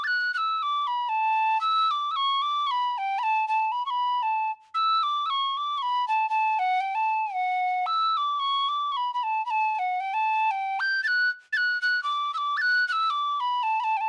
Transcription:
tin whistle
0.04 F#6 A6
0.34 E6 F#6
0.58 E6
0.63 D6
0.87 B5
1.09 A5
1.61 E6
1.91 D6
2.11 E6
2.16 C#6
2.42 D6
2.67 C#6
2.71 B5
2.98 G5
3.19 B5
3.23 A5
3.48 A5
3.72 B5
3.86 C#6
3.90 B5
4.23 A5
4.74 E6
5.03 D6
5.26 E6
5.30 C#6
5.57 D6
5.78 C#6
5.82 B5
6.08 A5
6.30 A5
6.59 F#5
6.80 G5
6.95 A5
7.34 F#5
7.86 E6
8.17 D6
8.40 C#6
8.69 D6
8.92 C#6
8.97 B5
9.14 B5
9.23 A5
9.46 B5
9.50 A5
9.75 F#5 A5
10.00 G5
10.14 A5
10.51 G5
10.80 G6
11.04 F#6 A6
11.53 A6
11.57 F#6
11.82 F#6
12.03 D6
12.34 D6 E6
12.57 A6
12.62 F#6
12.88 F#6
12.92 E6
13.10 D6
13.40 B5
13.63 A5
13.80 A5 B5
13.97 G5 A5

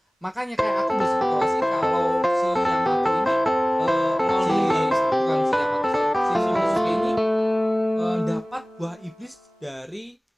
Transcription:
clean electric guitar
0.59 E4 C5
0.90 C4 A4
1.00 C4 A4
1.21 B3 G4
1.41 C4 A4
1.62 E4 C5
1.83 C4 A4
2.24 F4 C5
2.55 C4 A4
2.65 C4 A4
2.86 B3 G4
3.06 C4 A4
3.26 E4 C5
3.46 C4 A4
3.88 E4 C5
4.19 C4 A4
4.29 C4 A4
4.49 B3 G4
4.70 C4 A4
4.91 E4 C5
5.12 C4 G4
5.53 D4 B4
5.84 C4 A4
5.94 D4 A4
6.15 B3 G4
6.35 A3 F4
6.55 G3 E4
6.76 A3 F4
7.17 A3

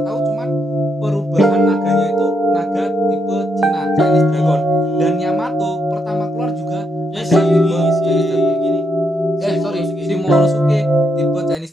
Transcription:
fm electric piano
Already playing: D3 D4 F4 C5 E5
1.38 G3 D4 A4 A#4
1.43 F5
3.63 G5
3.98 D#3 D#4 F#4 C#5 F5
4.02 F5
7.31 E3 D4 F#4 G4
7.36 E5
10.28 D3 D4 F4 C5
10.32 E5

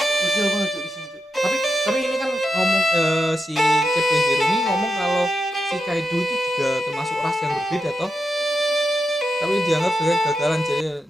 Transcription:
fiddle
0.00 D5
1.34 C5
1.64 D5
1.88 C5
2.03 C5
2.43 E5
3.56 A4
3.84 B4
4.40 A4
4.66 G4
5.54 G4
5.71 C5
5.79 B4
6.93 A4
7.50 G4
7.72 C5
7.80 B4
8.05 D5
9.22 B4
9.79 A4
10.10 A4
10.36 B4

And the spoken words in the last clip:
krusial banget cuk di sini cuk. Tapi tapi ini kan ngomong eh, si CP0 ini ngomong kalau si Kaido itu juga termasuk ras yang berbeda toh tapi dianggap sebagai gagalan jadi